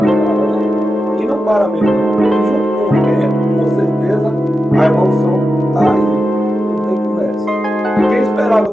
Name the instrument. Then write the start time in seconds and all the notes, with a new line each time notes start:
synth keys
Already playing: E4 C#5
0.01 G#3 D#4 F#4
0.07 A4 C5
1.81 G#3 D#4 F#4
1.86 A4 C5
2.18 G#3 D#4 F#4
2.23 A4 B4
2.32 C5
2.90 C#3 G#3 D#4
2.94 E4 F#4 A#4
3.04 B4
4.71 C#3 G#3 D#4
4.75 E4 F#4 A#4
4.85 B4
5.80 G#3 D#4 F#4
5.85 A4 C5
7.47 D#5 C6
7.64 C5 G#5
7.85 A4 F#5
7.97 G#3 D#4 F#4
8.02 A4 C5